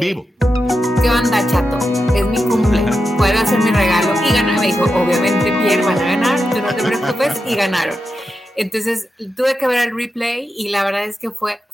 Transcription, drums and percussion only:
0.42 kick medium
0.42 shaker soft
0.70 shaker medium
0.83 shaker medium
0.97 kick medium
0.97 shaker soft
1.25 shaker medium
1.39 shaker medium
1.53 kick medium
1.53 shaker soft
1.81 shaker medium
1.95 shaker medium
2.08 kick loud
2.08 shaker soft
2.37 shaker medium
2.50 shaker medium
2.64 kick medium
2.64 shaker soft
2.92 shaker medium
3.06 shaker soft
3.19 kick loud
3.19 shaker soft
3.47 shaker medium
3.61 shaker soft
3.74 kick loud
3.74 shaker soft
4.02 shaker medium
4.15 shaker medium
4.29 kick loud
4.29 shaker soft
4.58 shaker medium
4.71 shaker medium
4.86 kick loud
4.86 shaker soft
5.13 shaker medium
5.27 shaker medium
5.41 kick loud
5.41 shaker medium
5.70 shaker medium
5.82 shaker medium
5.97 kick loud
5.97 shaker soft
6.24 shaker medium
6.37 shaker medium
6.52 kick loud
6.52 shaker soft
6.79 shaker medium
6.94 shaker medium
7.07 kick loud
7.07 shaker soft
7.35 shaker medium
7.50 shaker medium
7.63 kick loud
7.63 shaker medium
7.91 shaker medium
8.06 shaker medium
8.18 kick loud
8.18 shaker soft
8.46 shaker medium
8.61 shaker medium
8.75 kick loud
8.75 shaker soft
9.03 shaker medium
9.17 shaker medium

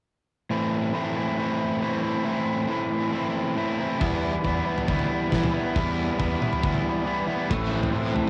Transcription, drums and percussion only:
4.01 kick medium
4.01 floor tom medium
4.44 kick medium
4.44 floor tom medium
4.78 floor tom medium
4.88 kick loud
4.99 floor tom medium
5.32 kick medium
5.32 snare medium
5.32 mid tom medium
5.44 floor tom medium
5.44 mid tom medium
5.76 kick medium
5.76 floor tom medium
6.20 kick medium
6.20 floor tom medium
6.42 mid tom medium
6.53 floor tom medium
6.64 kick loud
6.74 floor tom medium
7.51 kick medium
7.51 floor tom medium
7.51 crash medium
7.83 floor tom medium
8.16 floor tom medium

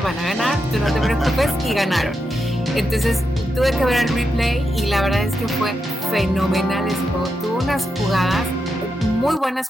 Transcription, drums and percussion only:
0.02 kick medium
0.19 closed hi-hat medium
0.37 closed hi-hat soft
0.54 kick loud
0.54 closed hi-hat medium
0.74 snare soft
0.89 closed hi-hat medium
1.25 snare loud
1.25 closed hi-hat medium
1.43 kick medium
1.60 closed hi-hat medium
1.78 closed hi-hat soft
1.95 kick loud
1.95 closed hi-hat medium
2.14 closed hi-hat soft
2.31 open hi-hat medium
2.66 snare loud
2.66 closed hi-hat medium
3.01 snare soft
3.01 closed hi-hat medium
3.36 kick loud
3.36 closed hi-hat medium
3.72 closed hi-hat medium
3.92 snare medium
4.07 snare loud
4.07 closed hi-hat medium
4.43 closed hi-hat medium
4.78 closed hi-hat medium
5.13 kick medium
5.13 closed hi-hat medium
5.33 snare soft
5.48 snare loud
5.48 closed hi-hat medium
5.84 snare medium
5.84 closed hi-hat medium
6.02 closed hi-hat soft
6.19 kick loud
6.19 closed hi-hat medium
6.40 snare soft
6.54 closed hi-hat medium
6.90 snare loud
6.90 closed hi-hat medium
7.08 kick medium
7.25 closed hi-hat medium
7.44 closed hi-hat soft
7.60 kick loud
7.60 closed hi-hat medium
7.79 closed hi-hat soft
7.96 open hi-hat medium
8.31 snare loud
8.31 closed hi-hat medium
8.66 snare medium
8.66 closed hi-hat medium
9.01 kick loud
9.01 closed hi-hat medium

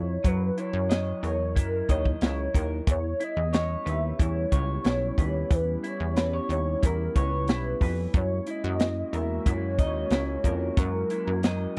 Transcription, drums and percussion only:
0.24 kick loud
0.24 closed hi-hat medium
0.58 closed hi-hat medium
0.91 snare loud
0.91 closed hi-hat medium
1.24 closed hi-hat medium
1.56 kick medium
1.56 closed hi-hat medium
1.89 kick medium
1.89 closed hi-hat medium
2.05 kick medium
2.21 snare loud
2.21 closed hi-hat medium
2.54 kick medium
2.54 closed hi-hat medium
2.87 kick loud
2.87 closed hi-hat medium
3.20 closed hi-hat medium
3.53 snare loud
3.53 closed hi-hat medium
3.87 closed hi-hat medium
4.19 kick medium
4.19 closed hi-hat medium
4.52 kick medium
4.52 closed hi-hat medium
4.84 snare loud
4.84 closed hi-hat medium
5.18 kick medium
5.18 closed hi-hat medium
5.51 kick loud
5.51 closed hi-hat medium
5.84 closed hi-hat medium
6.16 snare loud
6.16 closed hi-hat medium
6.50 closed hi-hat medium
6.83 kick medium
6.83 closed hi-hat loud
7.16 kick medium
7.16 closed hi-hat medium
7.48 snare loud
7.48 closed hi-hat medium
7.81 kick medium
7.81 open hi-hat medium
8.14 kick loud
8.14 closed hi-hat medium
8.47 closed hi-hat medium
8.80 snare loud
8.80 closed hi-hat medium
9.13 closed hi-hat medium
9.46 kick medium
9.46 closed hi-hat medium
9.79 kick medium
9.79 closed hi-hat medium
10.10 snare loud
10.10 closed hi-hat medium
10.44 kick medium
10.44 closed hi-hat medium
10.77 kick loud
10.77 closed hi-hat loud
11.10 closed hi-hat medium
11.43 snare loud
11.43 closed hi-hat medium

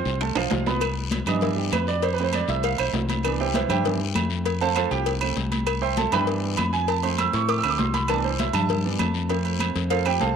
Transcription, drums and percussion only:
0.05 high conga soft
0.05 short guiro medium
0.21 high bongo medium
0.21 high conga soft
0.21 high timbale medium
0.21 long guiro medium
0.35 high bongo soft
0.35 high conga soft
0.35 high timbale loud
0.35 claves medium
0.50 high bongo soft
0.50 low bongo medium
0.50 high conga medium
0.50 low timbale medium
0.50 short guiro medium
0.66 high bongo soft
0.66 high conga medium
0.66 low timbale medium
0.66 short guiro medium
0.81 cowbell loud
0.81 high conga soft
0.81 low agogo loud
0.81 long guiro medium
0.81 claves medium
0.96 high conga soft
1.11 cowbell medium
1.11 high conga loud
1.11 low agogo medium
1.11 short guiro medium
1.26 high conga soft
1.26 low conga medium
1.26 low agogo loud
1.26 short guiro medium
1.26 claves medium
1.41 cowbell loud
1.41 high conga soft
1.41 low conga medium
1.41 long guiro medium
1.57 high conga soft
1.71 cowbell medium
1.71 high conga medium
1.71 low timbale medium
1.71 low agogo loud
1.71 short guiro medium
1.71 claves medium
1.87 high conga soft
1.87 short guiro medium
2.02 cowbell loud
2.02 high conga soft
2.02 low agogo medium
2.02 long guiro medium
2.18 high conga soft
2.18 low agogo medium
2.33 cowbell medium
2.33 high conga medium
2.33 low agogo loud
2.33 short guiro medium
2.33 claves medium
2.48 cowbell medium
2.48 high conga soft
2.48 short guiro medium
2.63 cowbell loud
2.63 high conga soft
2.63 low agogo medium
2.63 long guiro medium
2.78 high conga soft
2.78 low agogo loud
2.78 claves medium
2.93 cowbell medium
2.93 high conga medium
2.93 low timbale medium
2.93 short guiro medium
3.09 cowbell medium
3.09 high conga medium
3.09 low agogo medium
3.09 short guiro medium
3.23 cowbell loud
3.23 low agogo loud
3.23 long guiro medium
3.23 claves medium
3.39 high conga soft
3.54 cowbell medium
3.54 high conga loud
3.54 low agogo medium
3.54 short guiro medium
3.69 high conga soft
3.69 low conga medium
3.69 low agogo loud
3.69 short guiro medium
3.69 claves medium
3.84 cowbell loud
3.84 high conga soft
3.84 low conga medium
3.84 long guiro medium
4.00 high conga soft
4.15 cowbell medium
4.15 high conga medium
4.15 low agogo loud
4.15 short guiro medium
4.15 claves medium
4.30 high conga soft
4.30 short guiro medium
4.45 cowbell loud
4.45 high conga soft
4.45 low agogo medium
4.45 long guiro medium
4.61 high conga soft
4.61 low agogo medium
4.76 cowbell medium
4.76 high conga medium
4.76 low agogo loud
4.76 short guiro medium
4.76 claves medium
4.91 cowbell medium
4.91 high conga soft
4.91 short guiro medium
5.06 cowbell loud
5.06 high conga soft
5.06 low agogo medium
5.06 long guiro medium
5.21 high conga soft
5.21 low agogo loud
5.21 claves medium
5.36 cowbell medium
5.36 high conga medium
5.36 short guiro medium
5.52 cowbell medium
5.52 high conga medium
5.52 low agogo medium
5.52 short guiro medium
5.67 cowbell loud
5.67 low agogo loud
5.67 long guiro medium
5.67 claves medium
5.82 high conga soft
5.97 cowbell medium
5.97 high conga loud
5.97 low agogo medium
5.97 short guiro medium
6.12 high conga soft
6.12 low conga medium
6.12 low agogo loud
6.12 short guiro medium
6.12 claves medium
6.27 cowbell loud
6.27 high conga soft
6.27 long guiro medium
6.43 high conga soft
6.57 cowbell medium
6.57 high conga medium
6.57 low agogo loud
6.57 short guiro medium
6.57 claves medium
6.73 high conga soft
6.73 short guiro medium
6.88 cowbell loud
6.88 low agogo medium
6.88 long guiro medium
7.03 high conga soft
7.03 low agogo medium
7.18 cowbell medium
7.18 high conga medium
7.18 low agogo loud
7.18 short guiro medium
7.18 claves medium
7.33 cowbell medium
7.33 high conga soft
7.33 short guiro medium
7.49 cowbell loud
7.49 high conga soft
7.49 low agogo medium
7.49 long guiro medium
7.63 high conga soft
7.63 low agogo loud
7.63 claves medium
7.78 cowbell medium
7.78 high conga medium
7.78 low timbale medium
7.78 short guiro medium
7.94 cowbell medium
7.94 high conga medium
7.94 low agogo medium
7.94 short guiro medium
8.08 cowbell loud
8.08 high conga soft
8.08 low agogo loud
8.08 long guiro medium
8.08 claves medium
8.24 high conga soft
8.39 cowbell medium
8.39 high conga loud
8.39 low agogo medium
8.39 short guiro medium
8.53 high conga soft
8.53 low conga medium
8.53 low agogo loud
8.53 short guiro medium
8.53 claves medium
8.69 cowbell loud
8.69 high conga soft
8.69 low conga medium
8.69 long guiro medium
8.85 high conga soft
8.99 cowbell medium
8.99 high conga medium
8.99 low agogo loud
8.99 short guiro medium
8.99 claves medium
9.14 short guiro medium
9.29 cowbell medium
9.29 low agogo medium
9.29 long guiro medium
9.45 high conga soft
9.45 low agogo medium
9.59 cowbell medium
9.59 high conga medium
9.59 low agogo loud
9.59 short guiro medium
9.59 claves medium
9.75 cowbell medium
9.75 high conga soft
9.75 short guiro medium
9.90 cowbell loud
9.90 high conga soft
9.90 low agogo medium
9.90 long guiro medium
10.05 high conga soft
10.05 low agogo loud
10.05 claves medium
10.20 cowbell medium
10.20 high conga medium
10.20 short guiro medium

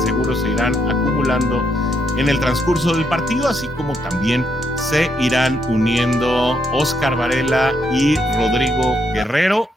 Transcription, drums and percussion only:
0.06 closed hi-hat soft
0.24 closed hi-hat soft
0.58 closed hi-hat soft
0.74 closed hi-hat soft
1.25 closed hi-hat soft
1.41 closed hi-hat soft
1.93 closed hi-hat soft
2.08 closed hi-hat soft
2.26 closed hi-hat soft
2.60 closed hi-hat soft
2.76 closed hi-hat soft
2.94 closed hi-hat soft
3.27 closed hi-hat soft
3.43 closed hi-hat soft
3.95 closed hi-hat soft
4.11 closed hi-hat soft
4.62 closed hi-hat soft
4.78 closed hi-hat soft
5.30 closed hi-hat soft
5.45 closed hi-hat soft
5.63 closed hi-hat soft
5.97 closed hi-hat soft
6.13 closed hi-hat soft
6.64 closed hi-hat soft
6.80 closed hi-hat soft
7.32 closed hi-hat soft
7.48 closed hi-hat soft
8.00 closed hi-hat soft
8.15 closed hi-hat soft
8.33 closed hi-hat soft
8.67 closed hi-hat soft
8.83 closed hi-hat soft

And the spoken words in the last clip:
seguro se irán acumulando en el transcurso del partido, así como también se irán uniendo Oscar Varela y Rodrigo Guerrero,